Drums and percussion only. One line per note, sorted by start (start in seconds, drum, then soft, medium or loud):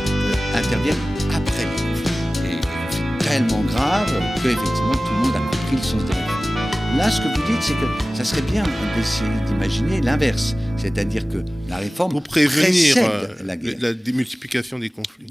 0.06 closed hi-hat medium
0.34 kick loud
0.34 closed hi-hat medium
0.63 closed hi-hat medium
0.92 snare medium
0.92 closed hi-hat medium
1.20 closed hi-hat soft
1.48 kick medium
1.48 closed hi-hat medium
1.78 closed hi-hat medium
2.06 snare loud
2.06 closed hi-hat medium
2.34 closed hi-hat medium
2.63 kick medium
2.63 closed hi-hat medium
2.92 closed hi-hat medium
3.20 snare medium
3.20 closed hi-hat medium
3.49 closed hi-hat medium
3.78 kick medium
3.78 closed hi-hat medium
4.08 closed hi-hat medium
4.37 snare loud
4.37 closed hi-hat medium
4.66 closed hi-hat medium
4.94 kick medium
4.94 closed hi-hat medium
5.24 snare soft
5.24 closed hi-hat medium
5.53 snare medium
5.53 closed hi-hat medium
5.83 closed hi-hat soft
6.12 kick medium
6.12 closed hi-hat medium
6.43 closed hi-hat soft
6.73 cross-stick loud
6.73 closed hi-hat medium
7.03 closed hi-hat soft
7.35 kick medium
7.35 closed hi-hat medium
7.68 closed hi-hat soft
8.00 kick medium
8.00 cross-stick medium
8.00 closed hi-hat medium
8.33 snare soft
8.48 floor tom medium
8.65 kick medium
8.65 floor tom medium
8.65 crash medium